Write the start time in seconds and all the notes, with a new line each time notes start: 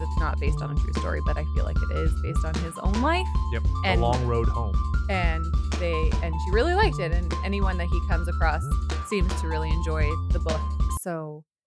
Already playing: D2 A5
0.04 closed hi-hat
0.11 closed hi-hat
0.17 D2 C6, kick, closed hi-hat
0.27 closed hi-hat
0.37 closed hi-hat
0.47 D3, kick, closed hi-hat
0.57 D6, closed hi-hat
0.77 D2, kick, closed hi-hat
0.87 closed hi-hat
0.96 C6, snare, clap
1.07 closed hi-hat
1.17 closed hi-hat
1.26 D2 D6, kick, closed hi-hat
1.36 C6, closed hi-hat
1.56 D2 D6, kick, closed hi-hat
1.66 closed hi-hat
1.76 D2 F6, kick, closed hi-hat
1.86 closed hi-hat
1.96 E6, closed hi-hat
2.06 D2, kick, closed hi-hat
2.16 closed hi-hat
2.26 D3
2.36 D2 D6, kick, closed hi-hat
2.46 closed hi-hat
2.55 snare, clap
2.66 closed hi-hat
2.76 C6, closed hi-hat
2.85 D2, kick, closed hi-hat
2.95 B5, snare, clap
3.15 A5, closed hi-hat
3.25 closed hi-hat
3.35 D2 C6, kick, closed hi-hat
3.45 closed hi-hat
3.55 closed hi-hat
3.65 F2, kick, closed hi-hat
3.75 D6, closed hi-hat
3.95 D2, kick, closed hi-hat
4.04 closed hi-hat
4.14 C6, snare, clap
4.24 closed hi-hat
4.34 closed hi-hat
4.44 D2 D6, kick, closed hi-hat
4.54 C6, closed hi-hat
4.74 D2 D6, kick, closed hi-hat
4.84 closed hi-hat
4.94 D2 F6, kick, closed hi-hat
5.04 closed hi-hat
5.14 A2 E6, closed hi-hat
5.24 D2, kick, closed hi-hat
5.34 closed hi-hat
5.44 closed hi-hat
5.54 D2 D6, kick, open hi-hat
5.63 closed hi-hat
5.73 snare, clap
5.83 closed hi-hat
5.93 C6, closed hi-hat
5.98 closed hi-hat
6.03 D2, kick, closed hi-hat
6.08 closed hi-hat
6.13 B5, kick, snare, clap
6.33 A5, closed hi-hat
6.40 closed hi-hat
6.46 closed hi-hat
6.53 D2 C6, kick, closed hi-hat
6.63 closed hi-hat
6.73 closed hi-hat
6.83 D3, kick, closed hi-hat
6.93 D6, closed hi-hat
7.12 D2, kick, closed hi-hat
7.22 closed hi-hat
7.32 C6, snare, clap
7.42 closed hi-hat
7.52 closed hi-hat
7.62 D2 D6, kick, closed hi-hat
7.72 C6, closed hi-hat
7.92 D2 D6, kick, closed hi-hat
8.02 closed hi-hat
8.12 D2 F6, kick, closed hi-hat
8.22 closed hi-hat
8.32 E6, closed hi-hat
8.42 D2, kick, closed hi-hat
8.51 closed hi-hat
8.61 D3
8.71 D2 D6, kick, closed hi-hat
8.81 closed hi-hat
8.91 snare, clap
9.01 closed hi-hat
9.11 C6, closed hi-hat
9.21 D2, kick, closed hi-hat
9.30 B5, snare, clap
9.51 A5, closed hi-hat
9.61 closed hi-hat
9.71 D2 C6, kick, closed hi-hat
9.81 closed hi-hat
9.91 closed hi-hat
10.01 F2, kick, closed hi-hat
10.10 D6, closed hi-hat
10.30 D2, kick, closed hi-hat
10.40 closed hi-hat
10.50 C6, snare, clap
10.60 closed hi-hat
10.70 closed hi-hat
10.80 D2 D6, kick, closed hi-hat
10.90 C6, closed hi-hat